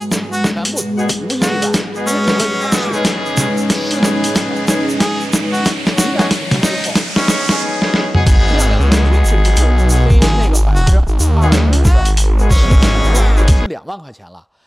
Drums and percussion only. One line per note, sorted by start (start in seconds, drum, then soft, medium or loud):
0.01 shaker soft
0.12 snare medium
0.12 shaker medium
0.33 shaker soft
0.44 kick medium
0.44 snare medium
0.44 shaker medium
0.65 closed hi-hat medium
0.65 shaker soft
0.77 shaker medium
0.98 shaker soft
1.09 kick medium
1.09 closed hi-hat medium
1.09 shaker soft
1.30 closed hi-hat medium
1.30 shaker soft
1.42 snare medium
1.42 shaker loud
1.62 closed hi-hat medium
1.62 shaker soft
1.74 kick loud
1.74 snare medium
1.74 closed hi-hat medium
1.74 shaker soft
1.95 shaker soft
2.07 shaker medium
2.28 snare medium
2.28 shaker soft
2.39 kick medium
2.39 closed hi-hat medium
2.39 shaker medium
2.61 shaker soft
2.72 snare medium
2.72 shaker medium
2.93 shaker soft
3.05 kick loud
3.05 snare medium
3.05 closed hi-hat medium
3.05 shaker medium
3.26 shaker soft
3.37 snare medium
3.37 shaker medium
3.57 shaker soft
3.70 kick loud
3.70 snare medium
3.70 closed hi-hat medium
3.70 shaker soft
3.91 closed hi-hat medium
3.91 shaker soft
4.03 snare medium
4.03 shaker medium
4.24 closed hi-hat medium
4.24 shaker soft
4.35 kick loud
4.35 snare medium
4.35 closed hi-hat medium
4.35 shaker medium
4.56 shaker soft
4.68 snare medium
4.68 shaker loud
4.89 shaker soft
5.00 kick loud
5.00 snare medium
5.00 closed hi-hat medium
5.00 shaker medium
5.21 shaker soft
5.33 snare medium
5.33 shaker medium
5.54 shaker soft
5.65 kick loud
5.65 snare medium
5.65 closed hi-hat medium
5.65 shaker medium
5.86 snare medium
5.86 closed hi-hat soft
5.86 shaker soft
5.98 snare loud
5.98 shaker loud
6.19 snare medium
6.19 closed hi-hat soft
6.19 shaker soft
6.31 kick loud
6.31 snare loud
6.31 closed hi-hat medium
6.31 shaker medium
6.51 snare medium
6.51 closed hi-hat medium
6.51 shaker soft
6.63 snare loud
6.63 shaker loud
6.84 closed hi-hat medium
6.84 shaker soft
6.96 kick loud
6.96 snare loud
6.96 closed hi-hat medium
6.96 shaker medium
7.16 snare loud
7.16 shaker soft
7.28 snare loud
7.28 shaker medium
7.49 snare loud
7.49 shaker soft
7.82 snare medium
7.94 snare medium
8.15 mid tom medium
8.27 kick loud
8.27 closed hi-hat medium
8.27 crash loud
8.27 shaker medium
8.48 shaker soft
8.60 shaker medium
8.81 shaker soft
8.92 snare loud
8.92 closed hi-hat medium
8.92 shaker medium
9.13 shaker soft
9.25 shaker loud
9.45 closed hi-hat medium
9.45 shaker soft
9.57 closed hi-hat medium
9.57 shaker medium
9.79 shaker soft
9.90 shaker medium
10.10 kick loud
10.10 shaker soft
10.22 snare loud
10.22 closed hi-hat medium
10.22 shaker medium
10.42 shaker soft
10.55 shaker medium
10.76 shaker soft
10.87 kick loud
10.87 closed hi-hat medium
10.87 shaker medium
11.08 shaker soft
11.20 shaker medium
11.42 shaker soft
11.52 snare loud
11.52 closed hi-hat medium
11.52 shaker medium
11.73 closed hi-hat medium
11.73 shaker soft
11.85 kick loud
11.85 snare soft
11.85 shaker medium
12.05 closed hi-hat medium
12.05 shaker soft
12.17 closed hi-hat medium
12.17 shaker medium
12.39 shaker soft
12.51 kick medium
12.51 shaker medium
12.71 kick loud
12.71 shaker soft
12.83 snare loud
12.83 closed hi-hat medium
12.83 shaker medium
13.04 shaker soft
13.15 shaker loud
13.37 shaker soft
13.48 kick loud
13.48 closed hi-hat medium
13.48 shaker medium